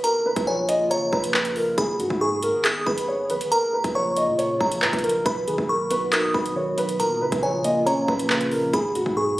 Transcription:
0.04 C#3 A#3 F4 A#4 A#5, closed hi-hat
0.26 B4
0.36 A#1, kick, closed hi-hat
0.47 C#5 G#5
0.69 D#5, closed hi-hat
0.90 G#1 C#5 A#5, closed hi-hat
1.02 A#1
1.13 A#1 B4 A#5, kick
1.24 closed hi-hat
1.34 B4, clap
1.45 closed hi-hat
1.56 A#4, open hi-hat
1.78 G#1 D#3 B3 G#4 B5, kick, closed hi-hat
2.00 G#2 F#4, closed hi-hat
2.10 G#2, kick
2.21 G#4 C#6
2.43 A#4, closed hi-hat
2.64 G#4 D#6, clap, closed hi-hat
2.86 G#1 B4 B5, kick
2.98 closed hi-hat
3.08 C#5
3.30 B1 B4, closed hi-hat
3.41 G#1, closed hi-hat
3.52 C#3 A#3 F4 A#4 A#5, closed hi-hat
3.73 B4
3.84 A#1, kick, closed hi-hat
3.95 C#5 C#6
4.17 D#5, closed hi-hat
4.28 A#2
4.38 C#5, closed hi-hat
4.61 A#1 A#5, kick
4.72 closed hi-hat
4.82 A#2 B4, clap
4.93 A#1, kick, closed hi-hat
4.99 closed hi-hat
5.04 A#4, closed hi-hat
5.09 closed hi-hat
5.25 B1 B2 D#3 B3 F#4 B4 B5, kick, closed hi-hat
5.47 D#3 G#4, closed hi-hat
5.58 B1, kick
5.69 A#4 C#6
5.91 B3 B4, closed hi-hat
6.12 D#4 A#4 D#6, clap, closed hi-hat
6.34 B1 B2 B4 B5, kick
6.46 closed hi-hat
6.56 D#3 C#5
6.78 F#3 B4, closed hi-hat
6.89 closed hi-hat
7.00 A#2 C#3 A#3 F4 A#4 A#5, closed hi-hat
7.21 C#3 B4
7.32 A#1, kick, closed hi-hat
7.43 C#5 G#5
7.64 A#3 D#5, closed hi-hat
7.86 G#1 C#4 C#5 A#5, closed hi-hat
7.97 A#1
8.08 A#1 A#2 B4 A#5, kick
8.19 closed hi-hat
8.30 C#3 B4, clap
8.41 closed hi-hat
8.52 F3 A#4, open hi-hat
8.73 G#1 G#2 D#3 B3 G#4 B5, kick, closed hi-hat
8.95 G#2 B2 F#4, closed hi-hat
9.06 G#2, kick
9.17 G#4 C#6

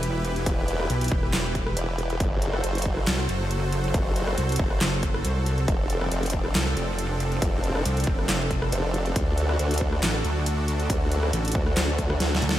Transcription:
Already playing: E1 E3 E4 G4 B4
0.03 closed hi-hat
0.25 closed hi-hat
0.36 closed hi-hat
0.46 E1, kick, closed hi-hat
0.68 closed hi-hat
0.80 cross-stick
0.90 B1, closed hi-hat
1.01 closed hi-hat
1.04 closed hi-hat
1.08 E1, kick, closed hi-hat
1.23 cross-stick
1.33 snare, clap, closed hi-hat
1.55 kick, closed hi-hat
1.67 cross-stick
1.77 E1, closed hi-hat
1.98 closed hi-hat
2.10 closed hi-hat
2.20 F#1 F#3 F#4 A4 C5, kick, closed hi-hat
2.42 closed hi-hat
2.53 cross-stick
2.64 F#1, closed hi-hat
2.75 closed hi-hat
2.78 closed hi-hat
2.82 kick, closed hi-hat
2.97 cross-stick
3.07 C2, snare, clap, closed hi-hat
3.19 cross-stick
3.29 F#1, closed hi-hat
3.51 closed hi-hat
3.72 closed hi-hat
3.84 closed hi-hat
3.94 F#1, kick, closed hi-hat
4.16 closed hi-hat
4.27 cross-stick
4.38 C2, closed hi-hat
4.49 closed hi-hat
4.52 closed hi-hat
4.56 F#1, kick, closed hi-hat
4.71 cross-stick
4.81 F#1, snare, clap, closed hi-hat
5.03 kick, closed hi-hat
5.14 cross-stick
5.25 C2, closed hi-hat
5.46 closed hi-hat
5.58 closed hi-hat
5.68 F1 F3 C4 D4, kick, closed hi-hat
5.90 closed hi-hat
6.01 cross-stick
6.12 F1, closed hi-hat
6.23 closed hi-hat
6.26 closed hi-hat
6.30 kick, closed hi-hat
6.45 cross-stick
6.55 C2, snare, clap, closed hi-hat
6.67 cross-stick
6.77 F1, closed hi-hat
6.99 closed hi-hat
7.20 closed hi-hat
7.32 closed hi-hat
7.42 F1, kick, closed hi-hat
7.64 closed hi-hat
7.75 cross-stick
7.85 C2, closed hi-hat
7.97 closed hi-hat
8.00 closed hi-hat
8.04 F1, kick, closed hi-hat
8.19 cross-stick
8.29 snare, clap, closed hi-hat
8.51 kick, closed hi-hat
8.62 cross-stick
8.72 F1, closed hi-hat
8.94 closed hi-hat
9.06 closed hi-hat
9.16 D2 D3 F#4, kick, closed hi-hat
9.38 closed hi-hat
9.49 cross-stick
9.59 D2, closed hi-hat
9.71 closed hi-hat
9.74 closed hi-hat
9.78 kick, closed hi-hat
9.93 cross-stick
10.03 A1, snare, clap, closed hi-hat
10.14 cross-stick
10.25 D2, closed hi-hat
10.46 closed hi-hat
10.68 closed hi-hat
10.80 closed hi-hat
10.90 D2, kick, closed hi-hat
11.12 closed hi-hat
11.23 cross-stick
11.33 A1, closed hi-hat
11.45 closed hi-hat
11.48 closed hi-hat
11.52 D2, kick, closed hi-hat
11.67 cross-stick
11.77 snare, clap, closed hi-hat
11.99 kick, closed hi-hat
12.10 cross-stick
12.20 D2, snare, closed hi-hat
12.35 snare
12.42 D2, closed hi-hat
12.49 snare
12.54 closed hi-hat

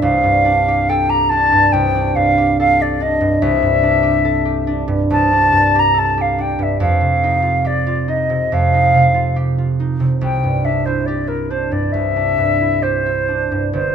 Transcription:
Already playing: G3 D4 G4
0.02 C2 F5
0.24 G2
0.45 D4
0.68 G4
0.89 A4 G5
1.09 G4 A#5
1.29 D4 A5
1.52 G2
1.72 C2 G5
1.95 D4
2.16 G2 F5
2.38 G4
2.60 A4 F5
2.80 G4 D5
3.00 D4 D#5
3.21 G2
3.42 C2 E5
3.62 G2
3.83 D4
4.03 G4
4.25 A4
4.45 G4
4.67 D4
4.88 G2
5.10 C2 A5
5.32 D4
5.52 G2
5.75 G4
5.79 A#5
5.94 A4
5.99 A5
6.18 G4 F5
6.38 D4 G5
6.59 G2 E5
6.80 F2 F5
7.01 C3
7.24 D#4
7.42 F4
7.65 G4 D5
7.87 F4
8.08 D#4 D#5
8.30 C3
8.52 F2 F5
8.74 D#4
8.94 C3
9.14 F4
9.36 G4
9.58 F4
9.80 D#4
10.00 C3
10.21 C2 G5
10.44 G2
10.64 D4 E5
10.86 E4 C5
11.06 G4 D5
11.27 E4 A#4
11.50 D4 C5
11.72 G2 D5
11.92 C2 E5
12.16 D4
12.38 G2
12.61 E4
12.83 G4 C5
13.06 E4
13.28 D4
13.52 G2
13.73 G1 C5

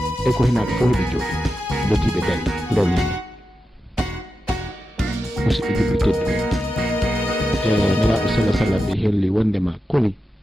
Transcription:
Already playing: D#2 B4 B5
0.05 muted clean electric guitar stroke, closed hi-hat
0.17 G#1, open hi-hat
0.30 muted clean electric guitar stroke, snare, closed hi-hat
0.42 muted clean electric guitar stroke, kick, snare
0.55 A#1 C#4 D#4 A#4, closed hi-hat
0.67 A1 C#4 D#4 A#4, open hi-hat, muted conga, high conga
0.80 A#1, muted clean electric guitar stroke, closed hi-hat
0.93 B1 B3 F#4 G#4 A#4 G#5, kick, closed hi-hat
1.07 muted clean electric guitar stroke, closed hi-hat
1.19 B3 F#4 A#4, open hi-hat
1.31 D#2 B3 F#4 A#4, closed hi-hat, high conga
1.45 kick, snare
1.57 muted clean electric guitar stroke, closed hi-hat
1.69 C#2 B3 F#4 A#4, open hi-hat, high conga, low conga
1.83 muted clean electric guitar stroke, closed hi-hat, high conga, low conga
1.94 D#2, kick, closed hi-hat, muted conga
2.08 muted clean electric guitar stroke, closed hi-hat
2.20 C#2 B3 F#4 A#4, open hi-hat, muted conga
2.34 muted clean electric guitar stroke, snare, closed hi-hat
2.46 D#2 B3 F#4 A#4, kick, snare, muted conga
2.58 muted clean electric guitar stroke, closed hi-hat
2.71 E2 F#4 F#5, muted clean electric guitar stroke, open hi-hat, high conga
2.83 G#3 D#4 G#4, closed hi-hat
2.96 E1 G#3 D#4 F#4 F#5, kick, snare, crash
3.98 E1 G#3 D#4 F#4 F#5, kick, snare
4.47 E1 G#3 D#4 F#4 F#5, kick, snare, crash
4.98 B1 D#3 A#3 B3 D#4 F#4 A#4, kick, crash
5.12 muted clean electric guitar stroke, closed hi-hat
5.23 muted clean electric guitar stroke, open hi-hat, muted conga
5.36 C#2 A#3 D#4 F#4, closed hi-hat, high conga
5.50 muted clean electric guitar stroke, kick, snare, muted conga
5.62 A#3 D#4 F#4, closed hi-hat
5.75 B1 A#3 D#4 F#4, open hi-hat, high conga, low conga
5.88 muted clean electric guitar stroke, closed hi-hat, high conga, low conga
6.00 C#2 B3 A#4 D#5, muted clean electric guitar stroke, kick, closed hi-hat
6.14 muted clean electric guitar stroke, closed hi-hat
6.25 B1 A#3 D#4 G#4, open hi-hat, muted conga
6.38 A#3 D#4 F#4, closed hi-hat
6.51 C#2, kick, snare
6.64 muted clean electric guitar stroke, closed hi-hat
6.76 A#1 A#3 D#4 F#4, open hi-hat, muted conga, high conga, low conga
6.89 muted clean electric guitar stroke, closed hi-hat
7.01 B1 A#3 D#4 F#4 G#4, kick, closed hi-hat
7.15 closed hi-hat
7.27 A#3 D#4 F#4, open hi-hat
7.40 C#2 A#3 D#4 F#4, closed hi-hat, high conga
7.53 muted clean electric guitar stroke, kick, snare
7.65 muted clean electric guitar stroke, closed hi-hat
7.77 D#2, open hi-hat, muted conga, high conga, low conga
7.91 muted clean electric guitar stroke, closed hi-hat, high conga, low conga
8.03 D#2, muted clean electric guitar stroke, kick, closed hi-hat, muted conga
8.16 A#3 D#4 F#4, closed hi-hat
8.27 A#1 A#3 D#4 F#4, open hi-hat, muted conga
8.41 muted clean electric guitar stroke, snare, closed hi-hat
8.54 A#3 D#4 F#4, kick, snare
8.66 B1, muted clean electric guitar stroke, closed hi-hat
8.78 B1, muted clean electric guitar stroke, open hi-hat, high conga, low conga

